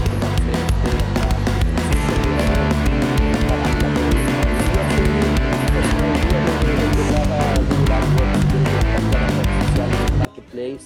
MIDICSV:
0, 0, Header, 1, 4, 480
1, 0, Start_track
1, 0, Tempo, 312826
1, 1048, Time_signature, 4, 2, 24, 8
1, 15726, End_track
2, 0, Start_track
2, 0, Title_t, "Distorted electric guitar"
2, 0, Program_c, 0, 30
2, 2924, Note_on_c, 0, 50, 90
2, 2960, Note_on_c, 0, 57, 87
2, 2976, Note_on_c, 0, 62, 88
2, 3637, Note_off_c, 0, 62, 0
2, 3643, Note_on_c, 0, 62, 94
2, 3669, Note_off_c, 0, 57, 0
2, 3675, Note_on_c, 0, 57, 84
2, 3692, Note_off_c, 0, 50, 0
2, 3698, Note_on_c, 0, 50, 69
2, 4355, Note_off_c, 0, 50, 0
2, 4361, Note_on_c, 0, 50, 70
2, 4386, Note_off_c, 0, 57, 0
2, 4392, Note_on_c, 0, 57, 73
2, 4408, Note_off_c, 0, 62, 0
2, 4414, Note_on_c, 0, 62, 77
2, 4841, Note_off_c, 0, 50, 0
2, 4847, Note_on_c, 0, 50, 86
2, 4872, Note_off_c, 0, 57, 0
2, 4878, Note_on_c, 0, 57, 83
2, 4893, Note_off_c, 0, 62, 0
2, 4899, Note_on_c, 0, 62, 94
2, 5572, Note_off_c, 0, 62, 0
2, 5578, Note_on_c, 0, 62, 89
2, 5599, Note_off_c, 0, 57, 0
2, 5605, Note_on_c, 0, 57, 78
2, 5629, Note_off_c, 0, 50, 0
2, 5635, Note_on_c, 0, 50, 73
2, 6299, Note_off_c, 0, 50, 0
2, 6305, Note_on_c, 0, 50, 76
2, 6322, Note_off_c, 0, 57, 0
2, 6328, Note_on_c, 0, 57, 79
2, 6351, Note_off_c, 0, 62, 0
2, 6357, Note_on_c, 0, 62, 83
2, 6776, Note_off_c, 0, 50, 0
2, 6782, Note_on_c, 0, 50, 96
2, 6806, Note_off_c, 0, 57, 0
2, 6812, Note_on_c, 0, 57, 97
2, 6824, Note_off_c, 0, 62, 0
2, 6830, Note_on_c, 0, 62, 97
2, 7487, Note_off_c, 0, 62, 0
2, 7493, Note_on_c, 0, 62, 92
2, 7527, Note_off_c, 0, 57, 0
2, 7533, Note_on_c, 0, 57, 82
2, 7548, Note_off_c, 0, 50, 0
2, 7554, Note_on_c, 0, 50, 71
2, 8185, Note_off_c, 0, 50, 0
2, 8204, Note_on_c, 0, 50, 75
2, 8210, Note_off_c, 0, 57, 0
2, 8229, Note_on_c, 0, 57, 81
2, 8242, Note_off_c, 0, 62, 0
2, 8249, Note_on_c, 0, 62, 77
2, 8676, Note_off_c, 0, 50, 0
2, 8695, Note_on_c, 0, 50, 82
2, 8699, Note_off_c, 0, 57, 0
2, 8716, Note_on_c, 0, 57, 85
2, 8740, Note_off_c, 0, 62, 0
2, 8747, Note_on_c, 0, 62, 91
2, 9396, Note_off_c, 0, 62, 0
2, 9413, Note_off_c, 0, 50, 0
2, 9414, Note_on_c, 0, 62, 93
2, 9418, Note_off_c, 0, 57, 0
2, 9436, Note_on_c, 0, 57, 84
2, 9465, Note_on_c, 0, 50, 70
2, 10129, Note_off_c, 0, 50, 0
2, 10133, Note_off_c, 0, 62, 0
2, 10144, Note_off_c, 0, 57, 0
2, 10148, Note_on_c, 0, 50, 72
2, 10175, Note_on_c, 0, 57, 78
2, 10191, Note_on_c, 0, 62, 78
2, 10620, Note_off_c, 0, 50, 0
2, 10627, Note_on_c, 0, 43, 84
2, 10633, Note_off_c, 0, 57, 0
2, 10636, Note_on_c, 0, 50, 88
2, 10642, Note_off_c, 0, 62, 0
2, 10651, Note_on_c, 0, 55, 90
2, 10854, Note_off_c, 0, 43, 0
2, 10855, Note_off_c, 0, 50, 0
2, 10872, Note_off_c, 0, 55, 0
2, 10872, Note_on_c, 0, 43, 73
2, 10873, Note_on_c, 0, 50, 81
2, 11078, Note_off_c, 0, 50, 0
2, 11081, Note_off_c, 0, 43, 0
2, 11097, Note_on_c, 0, 50, 88
2, 11099, Note_on_c, 0, 43, 80
2, 11325, Note_off_c, 0, 50, 0
2, 11327, Note_off_c, 0, 43, 0
2, 11342, Note_on_c, 0, 43, 100
2, 11355, Note_on_c, 0, 50, 106
2, 11356, Note_on_c, 0, 55, 112
2, 11562, Note_off_c, 0, 50, 0
2, 11563, Note_off_c, 0, 43, 0
2, 11581, Note_on_c, 0, 43, 66
2, 11581, Note_on_c, 0, 50, 76
2, 11585, Note_off_c, 0, 55, 0
2, 11801, Note_off_c, 0, 43, 0
2, 11808, Note_off_c, 0, 50, 0
2, 11819, Note_on_c, 0, 43, 83
2, 11825, Note_on_c, 0, 50, 84
2, 12031, Note_off_c, 0, 43, 0
2, 12037, Note_off_c, 0, 50, 0
2, 12050, Note_on_c, 0, 43, 85
2, 12055, Note_on_c, 0, 50, 91
2, 12069, Note_on_c, 0, 55, 96
2, 12288, Note_off_c, 0, 43, 0
2, 12295, Note_off_c, 0, 50, 0
2, 12302, Note_off_c, 0, 55, 0
2, 12306, Note_on_c, 0, 43, 76
2, 12317, Note_on_c, 0, 50, 82
2, 12513, Note_off_c, 0, 43, 0
2, 12528, Note_off_c, 0, 50, 0
2, 12532, Note_on_c, 0, 43, 82
2, 12546, Note_on_c, 0, 50, 91
2, 12554, Note_on_c, 0, 55, 96
2, 12774, Note_off_c, 0, 43, 0
2, 12775, Note_off_c, 0, 50, 0
2, 12785, Note_off_c, 0, 55, 0
2, 12791, Note_on_c, 0, 43, 81
2, 12793, Note_on_c, 0, 50, 85
2, 13014, Note_off_c, 0, 43, 0
2, 13015, Note_off_c, 0, 50, 0
2, 13041, Note_on_c, 0, 43, 76
2, 13043, Note_on_c, 0, 50, 84
2, 13247, Note_off_c, 0, 43, 0
2, 13260, Note_off_c, 0, 50, 0
2, 13266, Note_on_c, 0, 43, 87
2, 13279, Note_on_c, 0, 50, 94
2, 13295, Note_on_c, 0, 55, 109
2, 13502, Note_off_c, 0, 43, 0
2, 13504, Note_off_c, 0, 50, 0
2, 13510, Note_on_c, 0, 45, 93
2, 13517, Note_off_c, 0, 55, 0
2, 13525, Note_on_c, 0, 52, 92
2, 13530, Note_on_c, 0, 57, 93
2, 13741, Note_off_c, 0, 45, 0
2, 13743, Note_off_c, 0, 52, 0
2, 13754, Note_off_c, 0, 57, 0
2, 13759, Note_on_c, 0, 45, 79
2, 13762, Note_on_c, 0, 52, 87
2, 13979, Note_off_c, 0, 45, 0
2, 13981, Note_off_c, 0, 52, 0
2, 14001, Note_on_c, 0, 50, 81
2, 14007, Note_on_c, 0, 57, 91
2, 14020, Note_on_c, 0, 62, 95
2, 14211, Note_off_c, 0, 50, 0
2, 14220, Note_off_c, 0, 57, 0
2, 14229, Note_on_c, 0, 50, 73
2, 14238, Note_on_c, 0, 57, 79
2, 14240, Note_off_c, 0, 62, 0
2, 14455, Note_off_c, 0, 50, 0
2, 14460, Note_off_c, 0, 57, 0
2, 14486, Note_on_c, 0, 43, 77
2, 14495, Note_on_c, 0, 50, 91
2, 14501, Note_on_c, 0, 55, 91
2, 14714, Note_off_c, 0, 43, 0
2, 14718, Note_off_c, 0, 50, 0
2, 14721, Note_off_c, 0, 55, 0
2, 14734, Note_on_c, 0, 43, 81
2, 14741, Note_on_c, 0, 50, 84
2, 14948, Note_off_c, 0, 43, 0
2, 14952, Note_off_c, 0, 50, 0
2, 14966, Note_on_c, 0, 43, 84
2, 14973, Note_on_c, 0, 50, 95
2, 15176, Note_off_c, 0, 43, 0
2, 15182, Note_off_c, 0, 50, 0
2, 15195, Note_on_c, 0, 43, 102
2, 15200, Note_on_c, 0, 50, 105
2, 15209, Note_on_c, 0, 55, 102
2, 15428, Note_off_c, 0, 50, 0
2, 15429, Note_off_c, 0, 43, 0
2, 15436, Note_off_c, 0, 55, 0
2, 15445, Note_on_c, 0, 43, 72
2, 15446, Note_on_c, 0, 50, 85
2, 15665, Note_off_c, 0, 43, 0
2, 15665, Note_off_c, 0, 50, 0
2, 15726, End_track
3, 0, Start_track
3, 0, Title_t, "Picked electric bass"
3, 0, Program_c, 1, 34
3, 90, Note_on_c, 1, 31, 92
3, 304, Note_off_c, 1, 31, 0
3, 325, Note_on_c, 1, 31, 93
3, 541, Note_off_c, 1, 31, 0
3, 576, Note_on_c, 1, 40, 88
3, 782, Note_off_c, 1, 40, 0
3, 791, Note_on_c, 1, 40, 81
3, 1013, Note_off_c, 1, 40, 0
3, 1056, Note_on_c, 1, 31, 87
3, 1267, Note_off_c, 1, 31, 0
3, 1285, Note_on_c, 1, 38, 88
3, 1500, Note_off_c, 1, 38, 0
3, 1523, Note_on_c, 1, 31, 87
3, 1739, Note_off_c, 1, 31, 0
3, 1767, Note_on_c, 1, 31, 90
3, 1980, Note_off_c, 1, 31, 0
3, 2011, Note_on_c, 1, 31, 97
3, 2223, Note_off_c, 1, 31, 0
3, 2255, Note_on_c, 1, 31, 84
3, 2465, Note_off_c, 1, 31, 0
3, 2474, Note_on_c, 1, 40, 88
3, 2693, Note_off_c, 1, 40, 0
3, 2719, Note_on_c, 1, 40, 81
3, 2935, Note_off_c, 1, 40, 0
3, 2950, Note_on_c, 1, 38, 96
3, 3170, Note_off_c, 1, 38, 0
3, 3205, Note_on_c, 1, 45, 90
3, 3418, Note_off_c, 1, 45, 0
3, 3438, Note_on_c, 1, 38, 84
3, 3654, Note_off_c, 1, 38, 0
3, 3690, Note_on_c, 1, 38, 88
3, 3901, Note_off_c, 1, 38, 0
3, 3916, Note_on_c, 1, 38, 90
3, 4133, Note_off_c, 1, 38, 0
3, 4145, Note_on_c, 1, 38, 88
3, 4367, Note_off_c, 1, 38, 0
3, 4389, Note_on_c, 1, 48, 91
3, 4609, Note_off_c, 1, 48, 0
3, 4649, Note_on_c, 1, 48, 86
3, 4860, Note_off_c, 1, 48, 0
3, 4874, Note_on_c, 1, 38, 88
3, 5091, Note_off_c, 1, 38, 0
3, 5104, Note_on_c, 1, 45, 94
3, 5325, Note_off_c, 1, 45, 0
3, 5361, Note_on_c, 1, 38, 90
3, 5574, Note_off_c, 1, 38, 0
3, 5603, Note_on_c, 1, 38, 95
3, 5815, Note_off_c, 1, 38, 0
3, 5840, Note_on_c, 1, 38, 96
3, 6054, Note_off_c, 1, 38, 0
3, 6087, Note_on_c, 1, 38, 87
3, 6298, Note_off_c, 1, 38, 0
3, 6312, Note_on_c, 1, 48, 89
3, 6529, Note_off_c, 1, 48, 0
3, 6576, Note_on_c, 1, 48, 87
3, 6783, Note_off_c, 1, 48, 0
3, 6789, Note_on_c, 1, 38, 96
3, 7008, Note_off_c, 1, 38, 0
3, 7050, Note_on_c, 1, 45, 98
3, 7259, Note_off_c, 1, 45, 0
3, 7274, Note_on_c, 1, 38, 89
3, 7490, Note_off_c, 1, 38, 0
3, 7529, Note_on_c, 1, 38, 94
3, 7739, Note_off_c, 1, 38, 0
3, 7751, Note_on_c, 1, 38, 98
3, 7969, Note_off_c, 1, 38, 0
3, 7982, Note_on_c, 1, 38, 88
3, 8204, Note_off_c, 1, 38, 0
3, 8228, Note_on_c, 1, 48, 92
3, 8437, Note_off_c, 1, 48, 0
3, 8446, Note_on_c, 1, 48, 89
3, 8675, Note_off_c, 1, 48, 0
3, 8716, Note_on_c, 1, 38, 90
3, 8902, Note_off_c, 1, 38, 0
3, 8911, Note_on_c, 1, 45, 98
3, 9147, Note_off_c, 1, 45, 0
3, 9183, Note_on_c, 1, 38, 85
3, 9377, Note_off_c, 1, 38, 0
3, 9386, Note_on_c, 1, 38, 92
3, 9624, Note_off_c, 1, 38, 0
3, 9665, Note_on_c, 1, 38, 93
3, 9886, Note_off_c, 1, 38, 0
3, 9899, Note_on_c, 1, 38, 81
3, 10122, Note_off_c, 1, 38, 0
3, 10151, Note_on_c, 1, 48, 87
3, 10358, Note_off_c, 1, 48, 0
3, 10367, Note_on_c, 1, 30, 86
3, 10631, Note_off_c, 1, 30, 0
3, 10631, Note_on_c, 1, 31, 90
3, 10837, Note_off_c, 1, 31, 0
3, 10849, Note_on_c, 1, 31, 90
3, 11065, Note_off_c, 1, 31, 0
3, 11110, Note_on_c, 1, 31, 83
3, 11317, Note_off_c, 1, 31, 0
3, 11328, Note_on_c, 1, 31, 90
3, 11545, Note_off_c, 1, 31, 0
3, 11599, Note_on_c, 1, 36, 96
3, 11794, Note_off_c, 1, 36, 0
3, 11804, Note_on_c, 1, 31, 88
3, 12022, Note_off_c, 1, 31, 0
3, 12072, Note_on_c, 1, 31, 96
3, 12279, Note_off_c, 1, 31, 0
3, 12313, Note_on_c, 1, 31, 86
3, 12520, Note_off_c, 1, 31, 0
3, 12552, Note_on_c, 1, 31, 91
3, 12760, Note_off_c, 1, 31, 0
3, 12785, Note_on_c, 1, 31, 93
3, 12996, Note_off_c, 1, 31, 0
3, 13033, Note_on_c, 1, 31, 93
3, 13241, Note_off_c, 1, 31, 0
3, 13266, Note_on_c, 1, 31, 89
3, 13476, Note_off_c, 1, 31, 0
3, 13517, Note_on_c, 1, 33, 90
3, 13723, Note_off_c, 1, 33, 0
3, 13746, Note_on_c, 1, 33, 87
3, 13957, Note_off_c, 1, 33, 0
3, 13996, Note_on_c, 1, 38, 95
3, 14203, Note_off_c, 1, 38, 0
3, 14235, Note_on_c, 1, 43, 87
3, 14443, Note_off_c, 1, 43, 0
3, 14487, Note_on_c, 1, 31, 98
3, 14690, Note_off_c, 1, 31, 0
3, 14710, Note_on_c, 1, 31, 94
3, 14920, Note_off_c, 1, 31, 0
3, 14971, Note_on_c, 1, 31, 88
3, 15173, Note_off_c, 1, 31, 0
3, 15186, Note_on_c, 1, 31, 92
3, 15399, Note_off_c, 1, 31, 0
3, 15453, Note_on_c, 1, 36, 96
3, 15655, Note_off_c, 1, 36, 0
3, 15726, End_track
4, 0, Start_track
4, 0, Title_t, "Drums"
4, 92, Note_on_c, 9, 51, 76
4, 93, Note_on_c, 9, 36, 99
4, 246, Note_off_c, 9, 36, 0
4, 246, Note_off_c, 9, 51, 0
4, 339, Note_on_c, 9, 38, 112
4, 493, Note_off_c, 9, 38, 0
4, 577, Note_on_c, 9, 36, 116
4, 578, Note_on_c, 9, 51, 69
4, 730, Note_off_c, 9, 36, 0
4, 731, Note_off_c, 9, 51, 0
4, 830, Note_on_c, 9, 38, 105
4, 983, Note_off_c, 9, 38, 0
4, 1055, Note_on_c, 9, 51, 80
4, 1057, Note_on_c, 9, 36, 120
4, 1208, Note_off_c, 9, 51, 0
4, 1210, Note_off_c, 9, 36, 0
4, 1315, Note_on_c, 9, 38, 114
4, 1411, Note_on_c, 9, 36, 97
4, 1468, Note_off_c, 9, 38, 0
4, 1528, Note_on_c, 9, 51, 72
4, 1529, Note_off_c, 9, 36, 0
4, 1529, Note_on_c, 9, 36, 88
4, 1682, Note_off_c, 9, 36, 0
4, 1682, Note_off_c, 9, 51, 0
4, 1778, Note_on_c, 9, 38, 107
4, 1887, Note_on_c, 9, 36, 90
4, 1932, Note_off_c, 9, 38, 0
4, 2002, Note_on_c, 9, 51, 77
4, 2006, Note_off_c, 9, 36, 0
4, 2006, Note_on_c, 9, 36, 100
4, 2156, Note_off_c, 9, 51, 0
4, 2160, Note_off_c, 9, 36, 0
4, 2252, Note_on_c, 9, 38, 113
4, 2406, Note_off_c, 9, 38, 0
4, 2474, Note_on_c, 9, 51, 73
4, 2478, Note_on_c, 9, 36, 105
4, 2628, Note_off_c, 9, 51, 0
4, 2632, Note_off_c, 9, 36, 0
4, 2724, Note_on_c, 9, 38, 108
4, 2878, Note_off_c, 9, 38, 0
4, 2952, Note_on_c, 9, 49, 102
4, 2956, Note_on_c, 9, 36, 114
4, 3105, Note_off_c, 9, 49, 0
4, 3109, Note_off_c, 9, 36, 0
4, 3201, Note_on_c, 9, 38, 119
4, 3315, Note_on_c, 9, 36, 93
4, 3355, Note_off_c, 9, 38, 0
4, 3431, Note_on_c, 9, 51, 63
4, 3433, Note_off_c, 9, 36, 0
4, 3433, Note_on_c, 9, 36, 97
4, 3585, Note_off_c, 9, 51, 0
4, 3587, Note_off_c, 9, 36, 0
4, 3674, Note_on_c, 9, 38, 107
4, 3791, Note_on_c, 9, 36, 95
4, 3828, Note_off_c, 9, 38, 0
4, 3911, Note_off_c, 9, 36, 0
4, 3911, Note_on_c, 9, 36, 100
4, 3911, Note_on_c, 9, 51, 71
4, 4064, Note_off_c, 9, 51, 0
4, 4065, Note_off_c, 9, 36, 0
4, 4158, Note_on_c, 9, 38, 116
4, 4311, Note_off_c, 9, 38, 0
4, 4382, Note_on_c, 9, 51, 71
4, 4394, Note_on_c, 9, 36, 105
4, 4535, Note_off_c, 9, 51, 0
4, 4548, Note_off_c, 9, 36, 0
4, 4634, Note_on_c, 9, 38, 114
4, 4788, Note_off_c, 9, 38, 0
4, 4870, Note_on_c, 9, 51, 78
4, 4878, Note_on_c, 9, 36, 116
4, 5023, Note_off_c, 9, 51, 0
4, 5031, Note_off_c, 9, 36, 0
4, 5125, Note_on_c, 9, 38, 113
4, 5238, Note_on_c, 9, 36, 100
4, 5278, Note_off_c, 9, 38, 0
4, 5349, Note_on_c, 9, 51, 71
4, 5357, Note_off_c, 9, 36, 0
4, 5357, Note_on_c, 9, 36, 97
4, 5502, Note_off_c, 9, 51, 0
4, 5511, Note_off_c, 9, 36, 0
4, 5597, Note_on_c, 9, 38, 111
4, 5718, Note_on_c, 9, 36, 93
4, 5750, Note_off_c, 9, 38, 0
4, 5832, Note_on_c, 9, 51, 81
4, 5839, Note_off_c, 9, 36, 0
4, 5839, Note_on_c, 9, 36, 107
4, 5985, Note_off_c, 9, 51, 0
4, 5993, Note_off_c, 9, 36, 0
4, 6075, Note_on_c, 9, 38, 112
4, 6229, Note_off_c, 9, 38, 0
4, 6309, Note_on_c, 9, 51, 70
4, 6319, Note_on_c, 9, 36, 114
4, 6463, Note_off_c, 9, 51, 0
4, 6473, Note_off_c, 9, 36, 0
4, 6568, Note_on_c, 9, 38, 113
4, 6721, Note_off_c, 9, 38, 0
4, 6790, Note_on_c, 9, 51, 82
4, 6796, Note_on_c, 9, 36, 124
4, 6944, Note_off_c, 9, 51, 0
4, 6950, Note_off_c, 9, 36, 0
4, 7052, Note_on_c, 9, 38, 105
4, 7157, Note_on_c, 9, 36, 96
4, 7205, Note_off_c, 9, 38, 0
4, 7278, Note_on_c, 9, 51, 70
4, 7279, Note_off_c, 9, 36, 0
4, 7279, Note_on_c, 9, 36, 100
4, 7432, Note_off_c, 9, 36, 0
4, 7432, Note_off_c, 9, 51, 0
4, 7526, Note_on_c, 9, 38, 109
4, 7637, Note_on_c, 9, 36, 91
4, 7679, Note_off_c, 9, 38, 0
4, 7753, Note_off_c, 9, 36, 0
4, 7753, Note_on_c, 9, 36, 102
4, 7755, Note_on_c, 9, 51, 72
4, 7907, Note_off_c, 9, 36, 0
4, 7909, Note_off_c, 9, 51, 0
4, 8009, Note_on_c, 9, 38, 117
4, 8163, Note_off_c, 9, 38, 0
4, 8236, Note_on_c, 9, 36, 115
4, 8237, Note_on_c, 9, 51, 69
4, 8390, Note_off_c, 9, 36, 0
4, 8390, Note_off_c, 9, 51, 0
4, 8482, Note_on_c, 9, 38, 120
4, 8635, Note_off_c, 9, 38, 0
4, 8714, Note_on_c, 9, 36, 117
4, 8715, Note_on_c, 9, 51, 83
4, 8868, Note_off_c, 9, 36, 0
4, 8868, Note_off_c, 9, 51, 0
4, 8968, Note_on_c, 9, 38, 111
4, 9071, Note_on_c, 9, 36, 91
4, 9122, Note_off_c, 9, 38, 0
4, 9193, Note_off_c, 9, 36, 0
4, 9193, Note_on_c, 9, 36, 91
4, 9193, Note_on_c, 9, 51, 73
4, 9346, Note_off_c, 9, 36, 0
4, 9346, Note_off_c, 9, 51, 0
4, 9437, Note_on_c, 9, 38, 98
4, 9553, Note_on_c, 9, 36, 92
4, 9591, Note_off_c, 9, 38, 0
4, 9670, Note_on_c, 9, 51, 78
4, 9672, Note_off_c, 9, 36, 0
4, 9672, Note_on_c, 9, 36, 103
4, 9823, Note_off_c, 9, 51, 0
4, 9825, Note_off_c, 9, 36, 0
4, 9931, Note_on_c, 9, 38, 106
4, 10085, Note_off_c, 9, 38, 0
4, 10156, Note_on_c, 9, 36, 105
4, 10172, Note_on_c, 9, 38, 63
4, 10309, Note_off_c, 9, 36, 0
4, 10325, Note_off_c, 9, 38, 0
4, 10408, Note_on_c, 9, 38, 90
4, 10561, Note_off_c, 9, 38, 0
4, 10638, Note_on_c, 9, 36, 121
4, 10639, Note_on_c, 9, 49, 120
4, 10792, Note_off_c, 9, 36, 0
4, 10793, Note_off_c, 9, 49, 0
4, 10885, Note_on_c, 9, 38, 116
4, 10997, Note_on_c, 9, 36, 99
4, 11039, Note_off_c, 9, 38, 0
4, 11117, Note_off_c, 9, 36, 0
4, 11117, Note_on_c, 9, 36, 87
4, 11119, Note_on_c, 9, 51, 66
4, 11271, Note_off_c, 9, 36, 0
4, 11272, Note_off_c, 9, 51, 0
4, 11372, Note_on_c, 9, 38, 108
4, 11525, Note_off_c, 9, 38, 0
4, 11598, Note_on_c, 9, 36, 117
4, 11599, Note_on_c, 9, 51, 75
4, 11752, Note_off_c, 9, 36, 0
4, 11752, Note_off_c, 9, 51, 0
4, 11835, Note_on_c, 9, 38, 116
4, 11988, Note_off_c, 9, 38, 0
4, 12063, Note_on_c, 9, 51, 73
4, 12073, Note_on_c, 9, 36, 106
4, 12217, Note_off_c, 9, 51, 0
4, 12226, Note_off_c, 9, 36, 0
4, 12310, Note_on_c, 9, 38, 117
4, 12464, Note_off_c, 9, 38, 0
4, 12550, Note_on_c, 9, 51, 76
4, 12556, Note_on_c, 9, 36, 112
4, 12703, Note_off_c, 9, 51, 0
4, 12710, Note_off_c, 9, 36, 0
4, 12804, Note_on_c, 9, 38, 115
4, 12917, Note_on_c, 9, 36, 97
4, 12957, Note_off_c, 9, 38, 0
4, 13039, Note_off_c, 9, 36, 0
4, 13039, Note_on_c, 9, 36, 97
4, 13040, Note_on_c, 9, 51, 74
4, 13192, Note_off_c, 9, 36, 0
4, 13193, Note_off_c, 9, 51, 0
4, 13290, Note_on_c, 9, 38, 106
4, 13443, Note_off_c, 9, 38, 0
4, 13523, Note_on_c, 9, 36, 117
4, 13530, Note_on_c, 9, 51, 83
4, 13676, Note_off_c, 9, 36, 0
4, 13683, Note_off_c, 9, 51, 0
4, 13774, Note_on_c, 9, 38, 108
4, 13928, Note_off_c, 9, 38, 0
4, 13996, Note_on_c, 9, 51, 78
4, 14004, Note_on_c, 9, 36, 113
4, 14149, Note_off_c, 9, 51, 0
4, 14157, Note_off_c, 9, 36, 0
4, 14252, Note_on_c, 9, 38, 106
4, 14406, Note_off_c, 9, 38, 0
4, 14483, Note_on_c, 9, 51, 84
4, 14489, Note_on_c, 9, 36, 121
4, 14637, Note_off_c, 9, 51, 0
4, 14642, Note_off_c, 9, 36, 0
4, 14747, Note_on_c, 9, 38, 110
4, 14855, Note_on_c, 9, 36, 94
4, 14900, Note_off_c, 9, 38, 0
4, 14976, Note_off_c, 9, 36, 0
4, 14976, Note_on_c, 9, 36, 94
4, 14983, Note_on_c, 9, 51, 72
4, 15129, Note_off_c, 9, 36, 0
4, 15137, Note_off_c, 9, 51, 0
4, 15238, Note_on_c, 9, 38, 115
4, 15392, Note_off_c, 9, 38, 0
4, 15463, Note_on_c, 9, 36, 116
4, 15473, Note_on_c, 9, 51, 78
4, 15617, Note_off_c, 9, 36, 0
4, 15627, Note_off_c, 9, 51, 0
4, 15726, End_track
0, 0, End_of_file